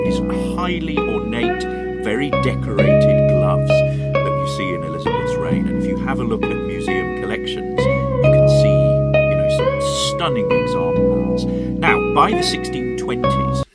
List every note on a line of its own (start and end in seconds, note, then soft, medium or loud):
0.00 2.71 B2 medium
0.00 2.72 F#3 soft
0.00 0.47 B4 medium
0.04 2.28 B1 medium
0.04 2.73 G#3 soft
0.04 2.74 C#4 soft
0.04 2.74 D#4 medium
0.08 2.75 B4 medium
0.97 1.38 G#4 medium
1.43 2.35 F#4 medium
2.33 2.73 C2 medium
2.33 2.45 C#5 medium
2.74 5.44 C#3 medium
2.74 5.45 G#3 soft
2.74 5.46 D#4 soft
2.78 4.61 C#2 medium
2.78 5.47 F4 medium
2.78 5.47 G#4 medium
2.78 3.69 D#5 medium
3.70 3.82 D#5 medium
4.15 5.01 C#5 medium
4.61 5.01 B1 medium
5.06 5.46 A#1 medium
5.06 5.92 B4 medium
5.47 8.17 B2 medium
5.47 8.18 F#3 medium
5.47 8.18 G#3 medium
5.51 7.74 B1 medium
5.51 8.19 C#4 medium
5.51 8.20 D#4 medium
5.51 8.20 B4 medium
6.43 6.87 G#4 medium
6.88 7.80 F#4 medium
7.78 8.19 C2 medium
7.78 8.24 C#5 medium
8.20 10.90 C#3 medium
8.20 10.90 G#3 soft
8.20 10.91 D#4 soft
8.24 10.05 C#2 medium
8.24 10.92 F4 soft
8.24 10.93 G#4 medium
8.24 9.13 D#5 medium
9.14 9.59 D#5 medium
9.59 10.25 C#5 medium
10.05 10.46 B1 medium
10.25 10.50 B4 medium
10.50 10.91 A#1 medium
10.50 11.37 B4 medium
10.93 13.19 B1 medium
10.93 13.63 B2 soft
10.93 13.63 F#3 soft
10.93 13.63 G#3 soft
10.93 13.63 C#4 medium
10.98 13.63 D#4 medium
10.98 13.63 B4 medium
11.88 12.32 G#4 medium
12.33 13.25 F#4 medium
13.24 13.63 C2 medium
13.24 13.63 C#5 medium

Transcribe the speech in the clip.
is highly ornate, very decorated gloves that you see in Elizabeth's reign. And if you have a look at museum collections, you can see you know some stunning examples. Now, by the 1620s,